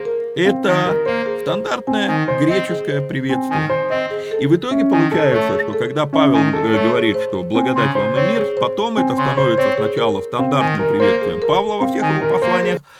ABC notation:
X:1
M:7/8
L:1/8
Q:1/4=148
K:Abmix
V:1 name="Flute"
z6 z | z3 a z3 | z3 a z3 | z3 ^g z3 |
z3 ^g z3 | z3 c' z3 | z3 c' z3 | z3 a z3 |
z3 a z3 |]
V:2 name="Grand piano"
z2 C z B c z | z2 C z c e z | z2 C z c e z | z2 ^C z =A ^c z |
z2 ^C z =A ^c z | z2 C z c d z | z2 C z c d z | z2 C z B c z |
z2 C z B c z |]
V:3 name="Marimba"
B z f z2 B A | c z a z2 c A | c z a z2 c A | =A z =e z2 A ^G |
=A z =e z2 A ^G | c z a z2 c A | c z a z2 c A | B z f z2 B A |
B z f z2 B A |]
V:4 name="Pipe organ" clef=bass
z3 E, z B, z | z3 E, z C z | z3 E, z C z | z3 E, z =A, z |
z3 E, z =A, z | z3 D, z C z | z3 D, z C z | z3 E, z B, z |
z3 E, z B, z |]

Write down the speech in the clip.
это стандартное греческое приветствие. И в итоге получается, что когда Павел э, говорит, что благодать вам и мир, потом это становится сначала стандартным приветствием Павла во всех его посланиях,